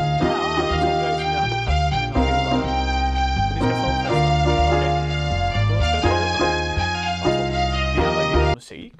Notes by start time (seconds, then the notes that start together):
Already playing: D2 D#4 F4 G#4 A#4 F5
0.21 D#2 D#3 D#4 F4 G4 D#5
0.57 D#4 F4 G4
0.70 D#2 F5
0.81 D#4 F4 G4
1.20 G5
1.43 A#1
1.67 D2 F5
1.92 A#1 G5
2.15 C2 C3 C4 D#4 A#4 F5
2.51 C4 D#4 A#4
2.64 C2 G5
3.14 G5
3.36 G1
3.60 A#1 C4 D#4 A#4 G5
3.86 C2
4.08 D2 D3 D4 F4 A#4 F5
4.45 D4 F4 A#4
4.58 D2
4.70 D4 F4 G#4
5.08 F5
5.31 F1
5.55 G#1 D5
5.79 D#2 F5
6.03 F2 D#4 F4 G#4 A#4 G#5
6.11 C5
6.39 D#2 D#4 F4 G#4 C5
6.76 F2 G#5
7.02 F5
7.25 C2 D#4 F4 G#4 D#5
7.50 F5
7.75 D#5
7.97 D#2 F3 D#4 F4 G4 A#4 D#5
8.33 D2 D#4 F4 G4 A#4
8.47 F5